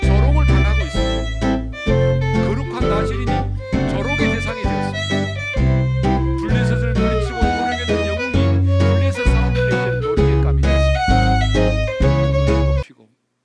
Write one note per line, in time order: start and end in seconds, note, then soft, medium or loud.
0.00 0.76 C2 medium
0.00 0.25 C3 medium
0.00 0.24 G3 medium
0.00 0.24 B3 medium
0.00 0.25 E4 medium
0.00 0.29 G4 medium
0.00 0.25 G4 medium
0.33 0.81 D5 medium
0.48 0.60 C3 medium
0.48 0.60 G3 medium
0.48 0.60 B3 medium
0.48 0.60 E4 medium
0.48 0.61 G4 medium
0.80 1.42 E5 medium
0.93 1.69 A1 medium
0.93 1.16 E3 medium
0.93 1.16 G3 medium
0.93 1.17 C4 medium
0.93 1.17 E4 medium
0.93 1.17 A4 medium
1.41 1.53 E3 medium
1.41 1.53 G3 medium
1.41 1.53 C4 medium
1.41 1.53 E4 medium
1.41 1.53 A4 medium
1.73 1.91 D5 medium
1.86 2.61 F1 medium
1.86 2.09 F3 medium
1.86 2.09 A3 medium
1.86 2.09 C4 medium
1.86 2.09 F4 medium
1.86 2.09 A4 medium
1.90 2.19 C5 medium
2.21 2.62 A4 medium
2.33 2.45 F3 medium
2.33 2.45 A3 medium
2.33 2.45 C4 medium
2.33 2.45 F4 medium
2.33 2.46 A4 medium
2.64 2.82 F4 medium
2.80 3.54 G1 medium
2.80 3.02 D3 medium
2.80 3.03 F3 medium
2.80 3.03 B3 medium
2.80 3.03 D4 medium
2.80 3.03 G4 medium
2.80 3.10 A4 medium
3.12 3.40 G4 medium
3.27 3.38 D3 medium
3.27 3.39 F3 medium
3.27 3.39 B3 medium
3.27 3.38 D4 medium
3.27 3.39 G4 medium
3.58 4.00 C5 medium
3.72 4.46 F#1 medium
3.72 3.94 C3 medium
3.72 3.95 F#3 medium
3.72 3.95 A3 medium
3.72 3.94 C4 medium
3.72 3.95 D4 medium
3.72 3.95 F#4 medium
3.72 3.95 A4 medium
4.01 4.49 D5 medium
4.19 4.30 C3 medium
4.19 4.30 F#3 medium
4.19 4.30 A3 medium
4.19 4.31 C4 medium
4.19 4.31 D4 medium
4.19 4.31 F#4 medium
4.19 4.31 A4 medium
4.47 4.92 B4 medium
4.64 5.38 G1 medium
4.64 4.87 D3 medium
4.64 4.87 G3 medium
4.64 4.88 B3 medium
4.64 4.88 D4 medium
4.64 4.88 G4 medium
4.93 5.36 E5 medium
5.11 5.22 D3 medium
5.11 5.23 G3 medium
5.11 5.22 B3 medium
5.11 5.23 D4 medium
5.11 5.23 G4 medium
5.38 5.56 D5 medium
5.54 6.30 C2 medium
5.54 5.79 G3 medium
5.54 6.48 C5 medium
5.58 5.79 C3 soft
5.58 5.80 B3 medium
5.58 5.80 E4 medium
5.58 5.80 G4 medium
6.03 6.15 C3 medium
6.03 6.15 G3 medium
6.03 6.15 B3 medium
6.03 6.51 E4 medium
6.03 6.15 E4 medium
6.03 6.16 G4 medium
6.48 7.23 B1 medium
6.48 6.71 B2 soft
6.48 6.71 F#3 medium
6.48 6.71 A3 medium
6.48 6.71 D#4 medium
6.48 6.71 F#4 medium
6.48 6.71 B4 medium
6.48 6.95 B4 medium
6.96 7.08 B2 medium
6.96 7.07 F#3 medium
6.96 7.08 A3 medium
6.96 7.08 D#4 medium
6.96 7.08 F#4 medium
6.96 7.38 A4 medium
6.96 7.08 B4 medium
6.96 7.24 D#5 medium
7.27 7.73 F#5 medium
7.41 8.15 E2 medium
7.41 7.63 E3 medium
7.41 7.63 G#3 medium
7.41 7.64 B3 medium
7.41 7.64 D#4 medium
7.41 7.64 G#4 medium
7.72 7.90 E5 medium
7.88 7.99 E3 medium
7.88 8.00 G#3 medium
7.88 8.00 B3 medium
7.88 8.00 D#4 medium
7.88 8.00 G#4 medium
7.88 8.18 D#5 loud
8.19 8.33 B4 medium
8.33 9.07 F#2 medium
8.33 8.55 C#3 medium
8.33 8.55 E3 medium
8.33 8.55 F#3 medium
8.33 8.55 A#3 medium
8.33 8.56 C#4 medium
8.33 8.55 E4 medium
8.33 8.56 F#4 medium
8.33 8.56 A#4 medium
8.33 8.49 C#5 medium
8.67 9.08 C#5 medium
8.80 8.91 C#3 medium
8.80 8.91 E3 medium
8.80 8.91 F#3 medium
8.80 8.91 A#3 medium
8.80 8.91 C#4 medium
8.80 8.91 E4 medium
8.80 8.92 F#4 medium
8.80 8.92 A#4 medium
9.14 9.55 B4 medium
9.25 9.99 B1 medium
9.25 9.47 B2 medium
9.25 9.47 C#3 medium
9.25 9.48 F#3 medium
9.25 9.48 B3 medium
9.25 9.48 C#4 medium
9.25 9.48 F#4 medium
9.25 9.48 B4 medium
9.55 10.03 B4 loud
9.72 9.83 B2 medium
9.72 9.83 C#3 loud
9.72 9.84 F#3 medium
9.72 9.83 B3 medium
9.72 9.83 C#4 medium
9.72 9.83 F#4 loud
9.72 9.84 B4 loud
10.01 10.18 A4 medium
10.16 10.91 C#2 medium
10.16 10.39 C#3 medium
10.16 10.40 E3 medium
10.16 10.39 G#3 medium
10.16 10.39 B3 medium
10.16 10.40 C#4 medium
10.16 10.39 E4 medium
10.16 10.55 G#4 medium
10.16 10.39 G#4 medium
10.63 10.75 C#3 medium
10.63 10.75 E3 medium
10.63 10.75 G#3 medium
10.63 10.75 B3 medium
10.63 10.75 C#4 medium
10.63 10.75 E4 medium
10.63 10.75 G#4 medium
10.63 10.97 D#5 loud
10.96 11.42 F#5 loud
11.08 11.82 G#1 medium
11.08 11.31 D#3 medium
11.08 11.31 F#3 medium
11.08 11.31 C4 medium
11.08 11.31 D#4 medium
11.08 11.31 G#4 medium
11.40 11.58 E5 medium
11.54 11.66 D#3 medium
11.54 11.66 F#3 medium
11.54 11.66 C4 medium
11.54 11.66 D#4 medium
11.54 11.66 G#4 loud
11.54 11.89 D#5 loud
11.87 12.04 C5 medium
12.00 12.74 C#2 medium
12.00 12.23 C#3 medium
12.00 12.23 E3 medium
12.00 12.23 G#3 medium
12.00 12.23 B3 medium
12.00 12.23 C#4 medium
12.00 12.23 E4 medium
12.00 12.23 G#4 medium
12.00 12.32 C#5 loud
12.33 12.79 C#5 loud
12.47 12.59 C#3 medium
12.47 12.59 E3 medium
12.47 12.59 G#3 medium
12.47 12.59 B3 medium
12.47 12.59 C#4 medium
12.47 12.59 E4 medium
12.47 12.59 G#4 loud
12.78 12.83 B4 medium